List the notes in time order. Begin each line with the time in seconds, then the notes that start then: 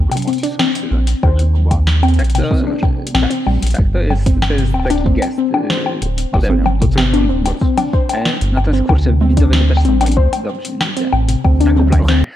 0.11 C3, closed hi-hat, high bongo
0.17 closed hi-hat
0.22 closed hi-hat
0.27 C4, closed hi-hat
0.33 closed hi-hat
0.38 closed hi-hat
0.43 D4, closed hi-hat
0.59 C4, snare, high bongo
0.75 closed hi-hat
0.91 A#1 C4
1.07 closed hi-hat
1.23 D#2 C5, kick, high bongo
1.39 closed hi-hat
1.71 kick, closed hi-hat, high bongo
1.87 snare
2.03 C4, closed hi-hat, high bongo
2.08 closed hi-hat
2.14 closed hi-hat
2.19 A#1, closed hi-hat
2.24 closed hi-hat
2.30 closed hi-hat
2.35 C3, closed hi-hat, high bongo
2.51 C4, kick
2.67 D4
2.83 C3, kick, high bongo
3.07 closed hi-hat
3.14 A#1 C4, snare, high bongo
3.30 C4, closed hi-hat
3.46 A#1 G3, high bongo
3.62 A#1, closed hi-hat
3.67 closed hi-hat
3.70 closed hi-hat
3.74 closed hi-hat
3.78 G1, kick
4.10 high bongo, low conga
4.26 C4, kick, closed hi-hat
4.42 snare, high bongo
4.58 C3, closed hi-hat
4.74 D1 C4, high bongo
4.80 high bongo
4.85 high bongo
4.90 D4, closed hi-hat, high bongo
4.95 high bongo
5.01 high bongo
5.06 G1 C4, kick
5.22 closed hi-hat, high bongo
5.38 C4
5.54 D4, high bongo
5.70 C5, snare
5.86 high bongo
6.02 D1, closed hi-hat
6.18 closed hi-hat
6.34 G1, kick, high bongo
6.50 C4
6.66 high bongo, low conga
6.82 C3, kick, closed hi-hat
6.97 C4, snare, high bongo
7.13 D4, closed hi-hat
7.29 D1 C4
7.46 closed hi-hat, high bongo
7.61 C4, kick
7.78 D4, closed hi-hat, high bongo, low conga
7.93 C5, kick
8.09 closed hi-hat, high bongo
8.13 high bongo
8.17 high bongo
8.21 high bongo
8.25 snare, high bongo
8.29 high bongo
8.33 high bongo
8.37 G1, high bongo
8.41 closed hi-hat
8.57 high bongo
8.73 C4
8.89 D2, kick, high bongo
9.05 C3
9.21 C4, low conga
9.37 D4, kick, closed hi-hat
9.53 C4, snare
9.77 high bongo
9.85 A1 C4, closed hi-hat
10.01 D4, closed hi-hat, high bongo
10.06 closed hi-hat
10.12 closed hi-hat
10.17 D2 C5, kick
10.33 closed hi-hat, high bongo
10.65 closed hi-hat
10.81 snare, high bongo
10.97 C4, closed hi-hat
11.13 A1, high bongo
11.28 C3, closed hi-hat
11.44 D2 C4, kick, high bongo
11.60 D4, closed hi-hat
11.76 C4, low conga
11.82 low conga
11.87 low conga
11.92 kick, closed hi-hat, high bongo, low conga
11.98 low conga
12.03 low conga
12.08 C4, snare